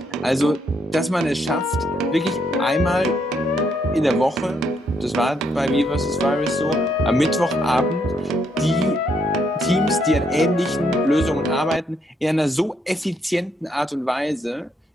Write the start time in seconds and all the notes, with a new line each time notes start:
0.01 davul high
0.14 F#1, davul high
0.28 davul high
0.41 A#3 C#4, davul high
0.55 davul high
0.67 G#1, davul low
0.93 B3 D#4, davul high
1.20 D#2, davul high
1.47 B3 D#4 A#4, davul high
1.61 davul high
1.73 F#1, davul low
1.94 C#5
1.99 A#3 C#4 B4, davul high
2.25 F#1, davul high
2.52 A#3 C#4 C#5, davul high
2.67 davul high
2.78 G#1, davul low
3.04 G#3 B3 B4, davul high
3.31 D#2 C#5, davul high
3.45 D#5
3.57 G#3 B3, davul high
3.71 davul high
3.84 G#1, davul low
3.97 davul high
4.10 G#3 B3, davul high
4.24 davul high
4.36 D#2, davul high
4.50 davul high
4.62 G#3 B3, davul high
4.88 G#1, davul low
5.15 G#3 B3, davul high
5.41 D#2, davul high
5.68 G#3 B3 B4, davul high
5.81 davul high
5.94 F#1, davul low
6.19 F#3 A#3 C#5, davul high
6.47 F#1, davul high
6.70 F#3 A#3 D#5, davul high
6.87 davul high
6.99 G#1, davul low
7.22 G#3 B3 C#5, davul high
7.50 D#2 D#5, davul high
7.63 B4
7.78 G#3 B3, davul high
7.91 davul high
8.04 F#1, davul low
8.18 davul high
8.30 F#3 A#3, davul high
8.44 davul high
8.55 D#2 D#5, davul high
8.68 E5, davul high
8.81 F#3 A#3 D#5, davul high
8.94 E5, davul high
9.07 G#1 F#5 G#5, davul low
9.12 F#5
9.19 G#5
9.33 G#3 B3 D#5, davul high
9.59 D#2 E5, davul high
9.75 F#5
9.87 G#3 B3 G#5, davul high
10.01 E5, davul high
10.13 F#1, davul low
10.27 F#5
10.39 F#3 A#3 D#5, davul high
10.53 C#5
10.66 C#2, davul high
10.81 E5
10.92 F#3 A#3 D#5, davul high
11.07 C#5, davul high
11.19 G#1, davul low
11.34 B4
11.44 G#3 B3 E5, davul high
11.60 D#5
11.71 D#2 C#5, davul high